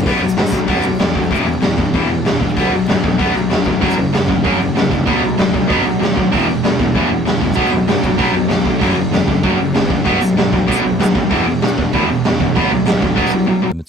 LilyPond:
<<
  \new Staff \with { instrumentName = "Distorted electric guitar" } { \clef bass \time 4/4 \key b \major \tempo 4 = 192 <b, fis b>8 <b, fis>8 <b, fis>8 <b, fis>8 <b, fis b>8 <b, fis>8 <b, fis>8 <b, fis>8 | <e, b, e>8 <e, b,>8 <e, b,>8 <e, b,>8 <e, b, e>8 <e, b,>8 <e, b,>8 <e, b,>8 | <b, fis b>8 <b, fis>8 <b, fis>8 <b, fis>8 <b, fis b>8 <b, fis>8 <b, fis>8 <b, fis>8 | <fis, cis fis>8 <fis, cis>8 <fis, cis>8 <fis, cis>8 <fis, cis fis>8 <fis, cis>8 <fis, cis>8 <fis, cis>8 |
<b, fis b>8 <b, fis>8 <b, fis>8 <b, fis>8 <b, fis b>8 <b, fis>8 <b, fis>8 <b, fis>8 | <e, b, e>8 <e, b,>8 <e, b,>8 <e, b,>8 <e, b, e>8 <e, b,>8 <e, b,>8 <e, b,>8 | <b, fis b>8 <b, fis>8 <b, fis>8 <b, fis>8 <b, fis b>8 <b, fis>8 <b, fis>8 <b, fis>8 | <fis, cis fis>8 <fis, cis>8 <fis, cis>8 <fis, cis>8 <fis, cis fis>8 <fis, cis>8 <fis, cis>8 <fis, cis>8 |
<b, fis b>8 <b, fis>8 <b, fis>8 <b, fis>8 <b, fis b>8 <b, fis>8 <b, fis>8 <b, fis>8 | <e, b, e>8 <e, b,>8 <e, b,>8 <e, b,>8 <e, b, e>8 <e, b,>8 <e, b,>8 <e, b,>8 | <b, fis b>8 <b, fis>8 <b, fis>8 <b, fis>8 <b, fis b>8 <b, fis>8 <b, fis>8 <b, fis>8 | }
  \new Staff \with { instrumentName = "Overdriven electric guitar" } { \clef bass \time 4/4 \key b \major r1 | r1 | r1 | <fis, cis fis>8 <fis, cis>8 <fis, cis>8 <fis, cis>8 <fis, cis fis>8 <fis, cis>8 <fis, cis>8 <fis, cis>8 |
<b, fis b>8 <b, fis>8 <b, fis>8 <b, fis>8 <b, fis b>8 <b, fis>8 <b, fis>8 <b, fis>8 | <e, b, e>8 <e, b,>8 <e, b,>8 <e, b,>8 <e, b, e>8 <e, b,>8 <e, b,>8 <e, b,>8 | <b, fis b>8 <b, fis>8 <b, fis>8 <b, fis>8 <b, fis b>8 <b, fis>8 <b, fis>8 <b, fis>8 | <fis, cis fis>8 <fis, cis>8 <fis, cis>8 <fis, cis>8 <fis, cis fis>8 <fis, cis>8 <fis, cis>8 <fis, cis>8 |
<b, fis b>8 <b, fis>8 <b, fis>8 <b, fis>8 <b, fis b>8 <b, fis>8 <b, fis>8 <b, fis>8 | <e, b, e>8 <e, b,>8 <e, b,>8 <e, b,>8 <e, b, e>8 <e, b,>8 <e, b,>8 <e, b,>8 | <b, fis b>8 <b, fis>8 <b, fis>8 <b, fis>8 <b, fis b>8 <b, fis>8 <b, fis>8 <b, fis>8 | }
  \new Staff \with { instrumentName = "Picked electric bass" } { \clef bass \time 4/4 \key b \major b,,8 b,,8 gis,8 b,,8 b,,8 b,,8 b,,4 | e,,8 e,,8 e,,8 e,,8 e,,8 e,,8 e,,8 e,,8 | b,,8 b,,8 gis,8 b,,8 b,,8 b,,8 e,,4 | fis,,8 fis,,8 fis,,8 fis,,8 fis,,8 fis,,8 fis,,8 fis,,8 |
b,,8 b,,8 gis,8 b,,8 b,,8 b,,8 dis,4 | e,,8 e,,8 e,,8 e,,8 e,,8 e,,8 e,,8 cis,8 | b,,8 b,,8 gis,8 b,,8 b,,8 b,,8 b,,4 | fis,,8 fis,,8 fis,,8 fis,,8 fis,,8 fis,,8 fis,,8 fis,,8 |
b,,8 b,,8 gis,8 b,,8 b,,8 b,,8 dis,4 | e,,8 e,,8 e,,8 e,,8 e,,8 e,,8 e,,8 e,,8 | b,,8 b,,8 gis,8 b,,8 b,,8 bis,,8 r4 | }
  \new DrumStaff \with { instrumentName = "Drums" } \drummode { \time 4/4 <hho bd>4 <hho sn>8 bd8 <hho bd>4 <hho sn>8 bd8 | <hho bd>4 <hho sn>8 bd8 <hho bd>4 <hho sn>8 bd8 | <hho bd>4 <hho sn>8 bd8 <hho bd>4 <hho sn>8 bd8 | <hho bd>4 <hho sn>8 bd8 <hho bd>4 <hho sn>8 bd8 |
<hho bd>4 <hho sn>8 bd8 <hho bd>4 <hho sn>8 bd8 | <hho bd>4 <hho sn>8 bd8 <hho bd>4 <hho sn>8 bd8 | <hho bd>4 <hho sn>8 bd8 <hho bd>4 <hho sn>8 bd8 | <hho bd>4 <hho sn>8 bd8 <hho bd>4 <hho sn>8 bd8 |
<hho bd>4 <hho sn>8 bd8 <hho bd>4 <hho sn>8 bd8 | <hho bd>4 <hho sn>8 bd8 <hho bd>4 <hho sn>8 bd8 | <hho bd>4 <hho sn>8 bd8 <hho bd>4 r4 | }
>>